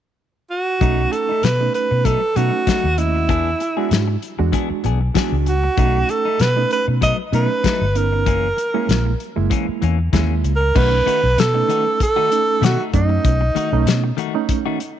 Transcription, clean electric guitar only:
0.81 1.01 F#3 medium
0.81 1.01 A3 medium
0.81 1.02 D#4 medium
1.13 muted clean electric guitar stroke soft
1.29 1.43 A3 soft
1.29 1.43 D#4 soft
1.44 muted clean electric guitar stroke soft
1.60 muted clean electric guitar stroke soft
1.91 muted clean electric guitar stroke soft
2.05 2.22 F#3 medium
2.05 2.22 A3 medium
2.05 2.21 D#4 medium
2.22 muted clean electric guitar stroke soft
2.36 2.53 F#3 soft
2.36 2.53 A3 medium
2.36 2.52 D#4 medium
2.53 muted clean electric guitar stroke soft
2.67 2.87 F#3 medium
2.67 2.87 A3 medium
2.67 2.88 D#4 medium
2.98 muted clean electric guitar stroke soft
3.15 muted clean electric guitar stroke soft
3.29 3.49 E3 medium
3.29 3.49 B3 medium
3.29 3.49 D4 medium
3.29 3.50 G#4 medium
3.60 muted clean electric guitar stroke soft
3.77 3.90 B3 soft
3.77 3.90 D4 soft
3.77 3.91 G#4 medium
3.91 muted clean electric guitar stroke soft
4.08 muted clean electric guitar stroke soft
4.39 muted clean electric guitar stroke soft
4.52 4.70 E3 medium
4.52 4.70 B3 medium
4.52 4.70 D4 medium
4.52 4.69 G#4 medium
4.70 muted clean electric guitar stroke soft
4.84 5.01 E3 medium
4.84 5.01 B3 medium
4.84 5.00 D4 medium
4.84 5.00 G#4 medium
5.01 muted clean electric guitar stroke soft
5.15 5.35 E3 medium
5.15 5.35 B3 medium
5.15 5.36 D4 medium
5.15 5.36 G#4 medium
5.46 muted clean electric guitar stroke soft
5.64 muted clean electric guitar stroke soft
5.77 5.97 F#3 medium
5.77 5.98 A3 medium
5.77 5.98 D#4 medium
6.08 muted clean electric guitar stroke soft
6.25 6.39 A3 soft
6.25 6.39 D#4 soft
6.40 muted clean electric guitar stroke soft
6.57 muted clean electric guitar stroke soft
6.88 muted clean electric guitar stroke soft
7.01 7.19 F#3 medium
7.01 7.18 A3 medium
7.01 7.17 D#4 medium
7.18 muted clean electric guitar stroke soft
7.32 7.50 F#3 medium
7.32 7.50 A3 medium
7.32 7.49 D#4 medium
7.50 muted clean electric guitar stroke soft
7.64 7.84 F#3 medium
7.64 7.85 A3 medium
7.64 7.85 D#4 medium
7.95 muted clean electric guitar stroke soft
8.13 muted clean electric guitar stroke soft
8.26 8.46 E3 medium
8.26 8.47 A#3 medium
8.26 8.47 C#4 medium
8.57 muted clean electric guitar stroke soft
8.74 8.88 A#3 soft
8.74 8.89 C#4 soft
8.89 muted clean electric guitar stroke soft
9.05 muted clean electric guitar stroke soft
9.36 muted clean electric guitar stroke soft
9.50 9.68 E3 medium
9.50 9.67 A#3 medium
9.50 9.66 C#4 medium
9.68 muted clean electric guitar stroke soft
9.82 9.99 E3 medium
9.82 9.99 A#3 medium
9.82 9.98 C#4 medium
9.99 muted clean electric guitar stroke soft
10.13 10.33 E3 medium
10.13 10.33 A#3 medium
10.13 10.34 C#4 medium
10.44 muted clean electric guitar stroke soft
10.61 muted clean electric guitar stroke soft
10.75 10.92 D#3 medium
10.75 10.91 A3 medium
10.75 10.91 D#4 medium
10.75 10.90 F#4 medium
10.91 muted clean electric guitar stroke soft
11.06 11.23 D#3 medium
11.06 11.22 A3 medium
11.06 11.22 D#4 medium
11.06 11.21 F#4 medium
11.23 muted clean electric guitar stroke soft
11.37 muted clean electric guitar stroke soft
11.54 muted clean electric guitar stroke soft
11.68 11.86 D#3 medium
11.68 11.85 A3 medium
11.68 11.85 D#4 medium
11.68 11.84 F#4 medium
11.85 muted clean electric guitar stroke soft
12.16 12.29 D#3 medium
12.16 12.30 A3 medium
12.16 12.30 D#4 medium
12.16 12.30 F#4 medium
12.31 muted clean electric guitar stroke soft
12.61 12.79 D#3 medium
12.61 12.79 A3 medium
12.61 12.78 D#4 medium
12.61 12.77 F#4 medium
12.78 12.92 A3 soft
12.78 12.92 D#4 soft
12.78 12.92 F#4 soft
12.92 muted clean electric guitar stroke soft
13.09 muted clean electric guitar stroke soft
13.41 muted clean electric guitar stroke soft
13.55 13.72 D#3 medium
13.55 13.72 A3 medium
13.55 13.71 D#4 medium
13.55 13.70 F#4 medium
13.72 muted clean electric guitar stroke soft
13.86 muted clean electric guitar stroke soft
14.04 muted clean electric guitar stroke soft
14.17 14.34 D#3 medium
14.17 14.34 A3 medium
14.17 14.34 D#4 medium
14.17 14.34 F#4 medium
14.35 muted clean electric guitar stroke medium
14.66 14.78 D#3 medium
14.66 14.79 A3 medium
14.66 14.79 D#4 medium
14.66 14.80 F#4 medium
14.80 muted clean electric guitar stroke soft

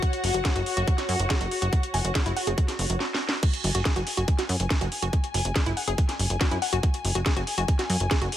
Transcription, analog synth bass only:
0.24 0.31 F#1 loud
0.34 0.41 F#1 medium
0.56 0.62 F#1 medium
0.77 0.84 F#1 medium
1.09 1.16 F#2 loud
1.19 1.26 F#1 medium
1.41 1.48 F#1 medium
1.62 1.69 F#1 medium
1.94 2.01 F#1 medium
2.05 2.11 F#1 medium
2.26 2.33 F#1 medium
2.47 2.54 F#1 medium
2.79 2.86 F#1 loud
2.90 2.97 F#1 medium
3.64 3.71 F#1 medium
3.75 3.82 F#1 medium
3.96 4.03 F#1 medium
4.17 4.24 F#1 medium
4.49 4.56 F#2 loud
4.60 4.67 F#1 medium
4.81 4.88 F#1 medium
5.02 5.09 F#1 medium
5.34 5.41 F#1 loud
5.45 5.52 F#1 medium
5.66 5.73 F#1 medium
5.88 5.94 F#1 medium
6.19 6.26 F#1 medium
6.30 6.37 F#1 medium
6.51 6.58 F#2 medium
6.73 6.80 F#1 medium
7.05 7.11 F#1 medium
7.15 7.22 F#1 medium
7.36 7.43 F#1 medium
7.58 7.65 F#1 medium
7.90 7.97 F#2 loud
8.00 8.07 F#1 medium
8.22 8.28 F#1 medium

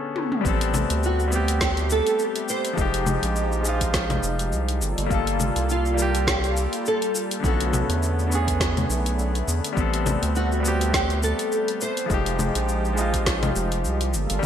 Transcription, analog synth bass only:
0.45 0.85 A1 loud
0.90 2.02 D2 medium
2.78 3.18 F1 medium
3.23 4.19 A#1 medium
4.23 4.54 F1 medium
4.52 4.83 C2 medium
4.81 4.95 G1 medium
4.98 5.08 G1 medium
5.11 5.51 G1 medium
5.56 6.67 C2 medium
7.44 7.84 B1 medium
7.89 8.85 E2 medium
8.90 9.18 B1 medium
9.19 9.43 B1 medium
9.48 9.61 E2 loud
9.77 10.17 A1 loud
10.23 11.34 D2 medium
12.10 12.50 F1 medium
12.55 13.51 A#1 medium
13.56 13.86 F1 medium
13.85 14.16 C2 medium
14.14 14.27 G1 medium
14.30 14.40 G1 medium

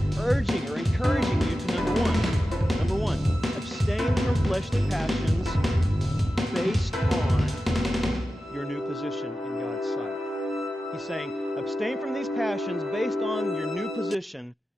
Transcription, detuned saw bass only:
0.00 0.14 G1 medium
0.12 0.29 D1 medium
0.30 0.39 E1 medium
1.41 1.49 G1 medium
1.78 1.94 E1 loud
1.96 2.16 E1 medium
2.15 2.31 B1 loud
2.33 2.87 E1 loud
2.88 3.08 G1 medium
3.07 3.23 D1 medium
3.25 3.33 E1 medium
4.35 4.44 G1 medium
4.72 5.26 G1 medium
5.27 5.81 E1 loud
5.83 6.03 G1 medium
6.01 6.18 D1 medium
6.19 6.28 E1 medium
7.30 7.38 G1 medium
7.67 7.83 E1 medium
7.85 8.05 E1 loud
8.03 8.20 B1 loud

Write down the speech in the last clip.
urging or encouraging you to number one. Number one, abstain from fleshly passions based on your new position in God's sight. He's saying, abstain from these passions based on your new position